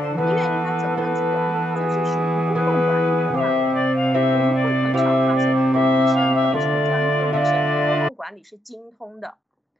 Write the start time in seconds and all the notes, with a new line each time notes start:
Already playing: D3 D4 F4 A4
0.00 C5
0.17 E3 B3 A4 B4
0.96 B3 E4 A4 C5
1.00 B4
1.75 B3 G#4
2.55 B3 E4 G#4 B4
3.34 C3 C4 G4 F5
3.40 E5
3.74 D5
3.95 F5
4.14 C4 E4 G4 E5
4.54 D5
4.94 C4 E4 G4 E5 F5
5.35 D5
5.55 C5
5.74 C4 E4 G4 E5
6.14 F5
6.34 E5
6.53 D3 A3 F4 D5
7.32 A3 F4 E5
7.36 D5